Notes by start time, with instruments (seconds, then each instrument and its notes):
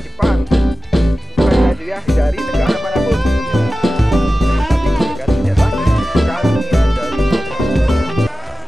0.22 analog synth bass A1, reed electric piano C4 D4, clean electric guitar C4 G4 B4 D5, kick, snare
0.51 analog synth bass A1, reed electric piano G3 B3 C4 D4, clean electric guitar C4 G4 B4 D5, kick, snare
0.93 analog synth bass A1, reed electric piano A2 E3, clean electric guitar C4 G4 B4 D5, kick, snare
1.38 analog synth bass A1, reed electric piano G3 B3 C4 D4, clean electric guitar C4 G4 B4 D5, kick, snare
1.50 analog synth bass A1, reed electric piano G3 B3 C4 D4, clean electric guitar C4 G4 B4 D5, kick, snare, crash
2.08 analog synth bass A1, reed electric piano A2 E3, clean electric guitar C4 G4 B4 D5, kick, closed hi-hat, muted conga
2.26 closed hi-hat
2.37 reed electric piano C4 D4, lead electric guitar C5, muted clean electric guitar stroke, closed hi-hat
2.53 analog synth bass G1, clean electric guitar C4 G4 B4 D5, lead electric guitar E5, closed hi-hat
2.67 lead electric guitar D5, snare, high conga
2.82 muted clean electric guitar stroke, closed hi-hat
2.95 analog synth bass A1, reed electric piano G3 B3 C4 D4, clean electric guitar C4 G4 B4 E5, open hi-hat, low conga
3.12 analog synth bass A1, lead electric guitar C5, muted clean electric guitar stroke, kick, closed hi-hat
3.24 analog synth bass C2, clean electric guitar C4 G4 B4 D5, reed electric piano C4 D4, closed hi-hat, muted conga
3.41 reed electric piano A2 E3, muted clean electric guitar stroke
3.54 analog synth bass A2, reed electric piano G3 B3 C4 D4, clean electric guitar C4 G4 B4 D5, lead electric guitar B4, closed hi-hat, muted conga
3.70 lead electric guitar A4, muted clean electric guitar stroke, closed hi-hat
3.83 clean electric guitar C4 G4 B4 D5, snare, high conga
3.99 analog synth bass A2, muted clean electric guitar stroke, kick, closed hi-hat
4.11 analog synth bass G1, reed electric piano G3 B3 C4 D4, clean electric guitar C4 G4 B4 D5, lead electric guitar G4, closed hi-hat, high conga
4.27 analog synth bass G#1, closed hi-hat
4.40 analog synth bass A1, reed electric piano A2 E3, clean electric guitar C4 G4 B4 D5, closed hi-hat, muted conga
4.57 lead electric guitar E4, closed hi-hat
4.70 reed electric piano C4 D4, muted clean electric guitar stroke, kick, closed hi-hat, muted conga
4.85 analog synth bass G1, clean electric guitar C4 G4 B4 D5, closed hi-hat
4.99 lead electric guitar D4, snare, high conga
5.15 muted clean electric guitar stroke, closed hi-hat
5.28 analog synth bass G2, reed electric piano G3 B3 C4 D4, clean electric guitar C4 G4 B4 D5, kick, snare, open hi-hat, low conga
5.43 analog synth bass G2, muted clean electric guitar stroke, closed hi-hat
5.56 analog synth bass G2, reed electric piano C4 D4, lead electric guitar A4, muted clean electric guitar stroke, kick, closed hi-hat, muted conga, low conga
5.72 reed electric piano A2 E3, clean electric guitar C4 G4 B4 D5, closed hi-hat
5.78 lead electric guitar C5
5.86 analog synth bass A2, reed electric piano G3 B3 C4 D4, kick, closed hi-hat, muted conga
5.98 lead electric guitar D5
6.02 muted clean electric guitar stroke, closed hi-hat
6.15 analog synth bass D2, clean electric guitar C4 G4 B4 D5, lead electric guitar E5, snare, high conga
6.31 muted clean electric guitar stroke, closed hi-hat
6.37 lead electric guitar D5
6.43 analog synth bass A2, reed electric piano G3 B3 C4 D4, clean electric guitar C4 G4 B4 D5, closed hi-hat, high conga
6.55 lead electric guitar C5
6.61 closed hi-hat
6.72 analog synth bass A1, reed electric piano A2 E3, clean electric guitar C4 G4 B4 D5, lead electric guitar A4, kick, closed hi-hat, muted conga
6.89 closed hi-hat
7.02 reed electric piano C4 D4, muted clean electric guitar stroke, closed hi-hat
7.13 lead electric guitar G4
7.18 analog synth bass G1, clean electric guitar C4 G4 B4 D5, closed hi-hat
7.31 snare, high conga
7.47 muted clean electric guitar stroke
7.51 lead electric guitar C5
7.59 analog synth bass A1, reed electric piano G3 B3 C4 D4, clean electric guitar C4 G4 B4 E5, snare, open hi-hat, low conga
7.76 analog synth bass A1, muted clean electric guitar stroke, kick, closed hi-hat
7.88 analog synth bass D2, clean electric guitar C4 G4 B4 D5, reed electric piano C4 D4, lead electric guitar A4, closed hi-hat, muted conga
8.05 reed electric piano A2 E3, lead electric guitar G4, muted clean electric guitar stroke, closed hi-hat
8.16 analog synth bass A2, reed electric piano G3 B3 C4 D4, clean electric guitar C4 G4 B4 D5, closed hi-hat, muted conga